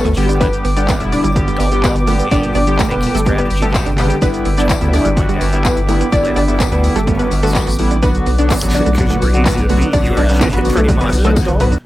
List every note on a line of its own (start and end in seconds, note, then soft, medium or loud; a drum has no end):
0.00 0.27 B3 medium
0.00 0.14 A4 medium
0.00 0.27 B4 medium
0.00 0.14 C#5 medium
0.00 0.14 E5 medium
0.00 0.14 C#6 loud
0.05 0.14 D2 medium
0.05 0.13 B3 medium
0.05 closed hi-hat medium
0.05 shaker medium
0.17 0.52 G1 loud
0.17 0.65 D3 medium
0.17 0.65 G3 medium
0.17 0.65 B3 medium
0.17 0.65 G4 medium
0.17 11.78 B4 medium
0.17 4.05 D5 medium
0.17 7.99 G5 medium
0.17 4.05 D6 loud
0.17 muted clean electric guitar stroke medium
0.17 open hi-hat medium
0.17 tambourine medium
0.17 shaker medium
0.29 0.37 D4 medium
0.29 closed hi-hat medium
0.29 shaker medium
0.41 0.51 B3 medium
0.41 0.49 D4 medium
0.41 0.50 B4 loud
0.41 kick loud
0.41 closed hi-hat medium
0.41 tambourine medium
0.41 shaker medium
0.53 closed hi-hat medium
0.53 shaker medium
0.65 0.91 G1 loud
0.65 0.72 B3 medium
0.65 open hi-hat medium
0.65 tambourine soft
0.65 shaker medium
0.77 0.94 D3 medium
0.77 0.94 G3 medium
0.77 0.94 B3 medium
0.77 0.87 D4 medium
0.77 0.95 G4 medium
0.77 0.86 D5 medium
0.77 muted clean electric guitar stroke soft
0.77 closed hi-hat medium
0.77 shaker medium
0.89 0.96 B3 medium
0.89 kick loud
0.89 clap loud
0.89 closed hi-hat medium
0.89 tambourine medium
0.89 shaker medium
1.00 1.18 E1 medium
1.00 1.27 D3 medium
1.00 1.27 G3 medium
1.00 1.27 B3 medium
1.00 1.27 E4 medium
1.00 muted clean electric guitar stroke medium
1.00 closed hi-hat medium
1.00 shaker medium
1.12 1.58 D4 medium
1.12 1.57 D5 medium
1.12 open hi-hat medium
1.12 tambourine medium
1.12 shaker medium
1.24 1.51 G1 medium
1.24 1.32 G3 medium
1.24 closed hi-hat medium
1.24 shaker medium
1.36 1.63 D3 medium
1.36 1.63 G3 medium
1.36 1.63 B3 medium
1.36 1.63 G4 medium
1.36 muted clean electric guitar stroke soft
1.36 kick loud
1.36 closed hi-hat medium
1.36 shaker medium
1.48 1.56 G3 medium
1.48 closed hi-hat medium
1.48 shaker medium
1.60 1.86 G1 loud
1.60 1.68 B3 medium
1.60 open hi-hat medium
1.60 tambourine medium
1.60 shaker medium
1.72 1.98 D3 medium
1.72 1.99 G3 medium
1.72 1.99 B3 medium
1.72 1.99 G4 medium
1.72 closed hi-hat medium
1.72 shaker medium
1.84 2.18 B3 medium
1.84 2.17 B4 medium
1.84 muted clean electric guitar stroke soft
1.84 kick loud
1.84 clap loud
1.84 closed hi-hat medium
1.84 tambourine medium
1.84 shaker medium
1.95 2.22 G1 medium
1.95 closed hi-hat medium
1.95 shaker medium
2.07 2.25 D3 medium
2.07 2.25 G3 medium
2.07 2.15 A3 medium
2.07 2.25 B3 medium
2.07 2.25 G4 medium
2.07 open hi-hat medium
2.07 tambourine medium
2.07 shaker medium
2.20 2.27 B3 medium
2.20 closed hi-hat medium
2.20 shaker medium
2.31 2.49 G1 loud
2.31 2.58 D3 medium
2.31 2.58 G3 medium
2.31 2.58 B3 medium
2.31 2.39 D4 loud
2.31 2.51 D4 medium
2.31 2.58 G4 medium
2.31 2.51 D5 loud
2.31 kick loud
2.31 closed hi-hat medium
2.31 tambourine medium
2.31 shaker medium
2.43 closed hi-hat medium
2.43 shaker medium
2.55 2.81 G1 loud
2.55 2.63 B3 medium
2.55 2.75 D4 medium
2.55 2.74 D5 medium
2.55 open hi-hat medium
2.55 shaker medium
2.67 2.85 D3 medium
2.67 2.85 G3 medium
2.67 2.85 B3 medium
2.67 2.85 G4 medium
2.67 muted clean electric guitar stroke soft
2.67 closed hi-hat medium
2.67 shaker medium
2.79 2.87 A3 loud
2.79 kick loud
2.79 clap loud
2.79 closed hi-hat medium
2.79 tambourine medium
2.79 shaker medium
2.91 3.08 E1 loud
2.91 3.17 D3 medium
2.91 3.18 G3 medium
2.91 3.18 B3 medium
2.91 3.01 B3 medium
2.91 3.18 G4 medium
2.91 3.00 B4 medium
2.91 muted clean electric guitar stroke soft
2.91 closed hi-hat medium
2.91 shaker medium
3.03 open hi-hat medium
3.03 tambourine medium
3.03 shaker medium
3.15 3.41 G1 loud
3.15 3.22 G3 medium
3.15 3.25 A3 medium
3.15 3.24 A4 medium
3.15 closed hi-hat medium
3.15 shaker medium
3.26 3.53 D3 medium
3.26 3.53 G3 medium
3.26 3.53 B3 medium
3.26 3.34 B3 medium
3.26 3.53 G4 medium
3.26 kick loud
3.26 closed hi-hat medium
3.26 shaker medium
3.38 3.48 B3 medium
3.38 3.48 B4 medium
3.38 muted clean electric guitar stroke soft
3.38 closed hi-hat medium
3.38 shaker medium
3.50 3.77 G1 loud
3.50 open hi-hat medium
3.50 tambourine medium
3.50 shaker medium
3.62 3.89 D3 medium
3.62 3.89 G3 medium
3.62 3.72 A3 medium
3.62 3.89 B3 medium
3.62 3.70 D4 medium
3.62 3.89 G4 medium
3.62 3.72 A4 medium
3.62 closed hi-hat medium
3.62 shaker medium
3.74 kick loud
3.74 clap loud
3.74 closed hi-hat medium
3.74 tambourine medium
3.74 shaker medium
3.86 4.13 G1 medium
3.86 3.94 D4 medium
3.86 closed hi-hat medium
3.86 shaker medium
3.98 4.16 D3 medium
3.98 4.16 G3 medium
3.98 4.16 B3 medium
3.98 4.08 B3 medium
3.98 4.16 G4 medium
3.98 4.08 B4 medium
3.98 muted clean electric guitar stroke soft
3.98 clap medium
3.98 open hi-hat medium
3.98 tambourine medium
3.98 shaker medium
4.10 4.17 B3 medium
4.10 closed hi-hat medium
4.10 shaker medium
4.22 4.39 G1 loud
4.22 4.48 D3 medium
4.22 4.48 G3 medium
4.22 4.49 B3 medium
4.22 4.32 B3 medium
4.22 4.30 D4 medium
4.22 4.49 E4 medium
4.22 4.32 B4 loud
4.22 7.99 E5 medium
4.22 11.78 D6 medium
4.22 kick loud
4.22 closed hi-hat medium
4.22 tambourine medium
4.22 shaker medium
4.34 closed hi-hat medium
4.34 shaker medium
4.45 4.72 G1 loud
4.45 4.53 B3 medium
4.45 open hi-hat medium
4.45 shaker medium
4.57 4.75 D3 medium
4.57 4.75 G3 medium
4.57 4.75 B3 medium
4.57 4.68 D4 medium
4.57 4.75 E4 medium
4.57 4.67 D5 medium
4.57 muted clean electric guitar stroke soft
4.57 closed hi-hat medium
4.57 shaker medium
4.69 4.77 B3 medium
4.69 kick loud
4.69 clap loud
4.69 closed hi-hat medium
4.69 tambourine medium
4.69 shaker medium
4.81 4.99 D2 medium
4.81 5.08 D3 medium
4.81 5.08 G3 medium
4.81 5.08 B3 medium
4.81 5.08 E4 medium
4.81 muted clean electric guitar stroke soft
4.81 closed hi-hat soft
4.81 shaker soft
4.93 5.39 D4 medium
4.93 5.38 D5 medium
4.93 open hi-hat medium
4.93 tambourine medium
4.93 shaker medium
5.05 5.32 G1 medium
5.05 5.13 G3 medium
5.05 closed hi-hat medium
5.05 shaker medium
5.17 5.43 D3 medium
5.17 5.44 G3 medium
5.17 5.44 B3 medium
5.17 5.44 F#4 medium
5.17 muted clean electric guitar stroke soft
5.17 kick loud
5.17 closed hi-hat medium
5.17 shaker medium
5.29 5.37 G3 medium
5.29 closed hi-hat medium
5.29 shaker medium
5.41 5.67 G1 loud
5.41 5.49 B3 medium
5.41 open hi-hat medium
5.41 tambourine medium
5.41 shaker medium
5.53 5.79 D3 medium
5.53 5.79 G3 medium
5.53 5.79 B3 medium
5.53 5.80 E4 medium
5.53 closed hi-hat medium
5.53 shaker medium
5.65 5.99 B3 medium
5.65 5.98 B4 medium
5.65 muted clean electric guitar stroke soft
5.65 kick loud
5.65 clap loud
5.65 closed hi-hat medium
5.65 tambourine medium
5.65 shaker medium
5.77 6.03 G1 medium
5.77 closed hi-hat medium
5.77 shaker medium
5.88 6.06 D3 medium
5.88 6.06 G3 medium
5.88 5.96 A3 medium
5.88 6.06 B3 medium
5.88 6.06 E4 medium
5.88 open hi-hat medium
5.88 tambourine medium
5.88 shaker medium
6.01 6.08 B3 medium
6.01 closed hi-hat medium
6.01 shaker medium
6.12 6.30 G1 loud
6.12 6.39 D3 medium
6.12 6.39 G3 medium
6.12 6.39 B3 medium
6.12 6.20 D4 loud
6.12 6.32 D4 medium
6.12 6.39 E4 medium
6.12 6.31 D5 loud
6.12 kick loud
6.12 closed hi-hat medium
6.12 tambourine medium
6.12 shaker medium
6.25 closed hi-hat medium
6.25 shaker medium
6.36 6.63 G1 loud
6.36 6.44 B3 medium
6.36 6.56 D4 medium
6.36 6.55 D5 medium
6.36 open hi-hat medium
6.36 tambourine soft
6.36 shaker medium
6.48 6.66 D3 medium
6.48 6.66 G3 medium
6.48 6.66 B3 medium
6.48 6.66 E4 medium
6.48 muted clean electric guitar stroke soft
6.48 closed hi-hat medium
6.48 shaker medium
6.60 6.68 B3 loud
6.60 kick loud
6.60 clap loud
6.60 closed hi-hat medium
6.60 tambourine medium
6.60 shaker medium
6.71 6.89 D2 medium
6.71 6.98 D3 medium
6.71 6.98 G3 medium
6.71 6.98 B3 medium
6.71 6.82 B3 medium
6.71 6.98 E4 medium
6.71 6.81 B4 medium
6.71 muted clean electric guitar stroke soft
6.71 closed hi-hat medium
6.71 shaker medium
6.84 open hi-hat medium
6.84 tambourine medium
6.84 shaker medium
6.96 7.22 G1 loud
6.96 7.03 G3 medium
6.96 7.06 A3 medium
6.96 7.05 A4 medium
6.96 closed hi-hat medium
6.96 shaker medium
7.07 7.34 D3 medium
7.07 7.34 G3 medium
7.07 7.15 A3 medium
7.07 7.34 B3 medium
7.07 7.34 C#4 medium
7.07 kick loud
7.07 closed hi-hat medium
7.07 shaker medium
7.19 7.29 B3 medium
7.19 7.29 B4 medium
7.19 muted clean electric guitar stroke soft
7.19 closed hi-hat medium
7.19 shaker medium
7.31 7.58 G1 loud
7.31 open hi-hat medium
7.31 tambourine medium
7.31 shaker medium
7.43 7.70 D3 medium
7.43 7.70 G3 medium
7.43 7.53 A3 medium
7.43 7.70 B3 medium
7.43 7.51 B3 medium
7.43 7.70 F#4 medium
7.43 7.53 A4 medium
7.43 closed hi-hat medium
7.43 shaker medium
7.55 7.89 B3 medium
7.55 7.89 B4 medium
7.55 kick loud
7.55 clap loud
7.55 closed hi-hat medium
7.55 tambourine medium
7.55 shaker medium
7.67 8.04 A1 medium
7.67 7.75 B3 medium
7.67 closed hi-hat medium
7.67 shaker medium
7.79 7.97 D3 medium
7.79 7.97 G3 medium
7.79 7.97 B3 medium
7.79 7.97 E4 medium
7.79 muted clean electric guitar stroke soft
7.79 open hi-hat medium
7.79 tambourine soft
7.79 shaker medium
7.91 7.99 D4 medium
7.91 closed hi-hat medium
7.91 shaker medium
8.03 8.20 B1 loud
8.03 8.29 D3 medium
8.03 8.29 F#3 medium
8.03 8.30 B3 medium
8.03 8.13 B3 medium
8.03 8.11 D4 medium
8.03 8.30 F#4 medium
8.03 8.12 B4 loud
8.03 11.78 D5 medium
8.03 11.78 F#5 medium
8.03 kick loud
8.03 closed hi-hat medium
8.03 tambourine medium
8.03 shaker medium
8.15 closed hi-hat medium
8.15 shaker medium
8.27 8.53 B1 loud
8.27 8.35 B3 medium
8.27 open hi-hat medium
8.27 tambourine soft
8.27 shaker medium
8.38 8.56 D3 medium
8.38 8.56 F#3 medium
8.38 8.56 B3 medium
8.38 8.56 D4 medium
8.38 8.49 D4 medium
8.38 8.48 D5 medium
8.38 muted clean electric guitar stroke soft
8.38 closed hi-hat medium
8.38 shaker medium
8.50 8.58 B3 medium
8.50 kick loud
8.50 clap loud
8.50 closed hi-hat medium
8.50 tambourine medium
8.50 shaker medium
8.62 8.80 A1 medium
8.62 8.89 D3 medium
8.62 8.89 F#3 medium
8.62 8.89 B3 medium
8.62 8.89 F#4 medium
8.62 muted clean electric guitar stroke soft
8.62 closed hi-hat medium
8.62 shaker medium
8.74 9.20 D4 medium
8.74 9.19 D5 medium
8.74 open hi-hat medium
8.74 tambourine medium
8.74 shaker medium
8.86 9.13 B1 medium
8.86 8.94 A3 medium
8.86 closed hi-hat medium
8.86 shaker medium
8.98 9.25 D3 medium
8.98 9.25 F#3 medium
8.98 9.25 B3 medium
8.98 9.25 F#4 medium
8.98 muted clean electric guitar stroke soft
8.98 kick loud
8.98 closed hi-hat medium
8.98 tambourine soft
8.98 shaker medium
9.10 9.18 A3 medium
9.10 closed hi-hat medium
9.10 shaker medium
9.22 9.48 B1 loud
9.22 9.30 B3 medium
9.22 open hi-hat medium
9.22 tambourine medium
9.22 shaker medium
9.34 9.60 D3 medium
9.34 9.60 F#3 medium
9.34 9.61 B3 medium
9.34 9.61 F#4 medium
9.34 closed hi-hat medium
9.34 shaker medium
9.46 9.80 B3 medium
9.46 9.79 B4 medium
9.46 muted clean electric guitar stroke soft
9.46 kick loud
9.46 clap loud
9.46 closed hi-hat medium
9.46 tambourine medium
9.46 shaker medium
9.58 9.84 B1 loud
9.58 closed hi-hat medium
9.58 shaker medium
9.69 9.87 D3 medium
9.69 9.87 F#3 medium
9.69 9.77 A3 medium
9.69 9.87 B3 medium
9.69 9.87 F#4 medium
9.69 open hi-hat medium
9.69 tambourine soft
9.69 shaker medium
9.82 9.89 B3 medium
9.82 closed hi-hat medium
9.82 shaker medium
9.93 10.11 B1 loud
9.93 10.20 D3 medium
9.93 10.20 F#3 medium
9.93 10.20 B3 medium
9.93 10.01 D4 loud
9.93 10.13 D4 medium
9.93 10.20 F#4 medium
9.93 10.12 D5 loud
9.93 kick loud
9.93 closed hi-hat medium
9.93 tambourine medium
9.93 shaker medium
10.05 closed hi-hat medium
10.05 shaker medium
10.17 10.43 B1 loud
10.17 10.25 B3 medium
10.17 10.37 D4 medium
10.17 10.36 D5 medium
10.17 open hi-hat medium
10.17 shaker medium
10.29 10.47 D3 medium
10.29 10.47 F#3 medium
10.29 10.47 B3 medium
10.29 10.47 C#4 medium
10.29 muted clean electric guitar stroke soft
10.29 closed hi-hat medium
10.29 shaker medium
10.41 10.49 B3 medium
10.41 kick loud
10.41 clap loud
10.41 closed hi-hat medium
10.41 tambourine medium
10.41 shaker medium
10.53 10.70 A1 medium
10.53 10.79 D3 medium
10.53 10.79 F#3 medium
10.53 10.79 B3 medium
10.53 10.63 B3 medium
10.53 10.80 F#4 medium
10.53 10.62 B4 medium
10.53 muted clean electric guitar stroke soft
10.53 closed hi-hat medium
10.53 shaker medium
10.65 open hi-hat medium
10.65 tambourine medium
10.65 shaker medium
10.77 11.03 B1 medium
10.77 10.85 A3 medium
10.77 10.87 A3 medium
10.77 10.86 A4 medium
10.77 closed hi-hat medium
10.77 shaker medium
10.88 11.15 D3 medium
10.88 11.15 F#3 medium
10.88 10.96 A3 medium
10.88 11.15 B3 medium
10.88 11.15 F#4 medium
10.88 kick loud
10.88 closed hi-hat medium
10.88 shaker medium
11.01 11.11 B3 medium
11.01 11.10 B4 medium
11.01 muted clean electric guitar stroke soft
11.01 closed hi-hat medium
11.01 shaker medium
11.12 11.39 B1 loud
11.12 open hi-hat medium
11.12 tambourine medium
11.12 shaker medium
11.24 11.51 D3 medium
11.24 11.51 F#3 medium
11.24 11.35 A3 medium
11.24 11.51 B3 medium
11.24 11.32 B3 medium
11.24 11.51 F#4 medium
11.24 11.34 A4 medium
11.24 closed hi-hat medium
11.24 shaker medium
11.36 kick loud
11.36 closed hi-hat medium
11.36 high tom medium
11.36 tambourine medium
11.36 shaker medium
11.48 11.74 B1 medium
11.48 11.56 B3 medium
11.48 closed hi-hat medium
11.48 mid tom medium
11.48 shaker medium
11.60 11.78 D3 medium
11.60 11.78 F#3 medium
11.60 11.78 B3 medium
11.60 11.70 B3 medium
11.60 11.78 F#4 medium
11.60 11.70 B4 medium
11.60 muted clean electric guitar stroke soft
11.60 mid tom loud
11.60 open hi-hat medium
11.60 tambourine medium
11.60 shaker medium
11.72 11.78 D4 medium
11.72 closed hi-hat medium
11.72 floor tom loud
11.72 shaker medium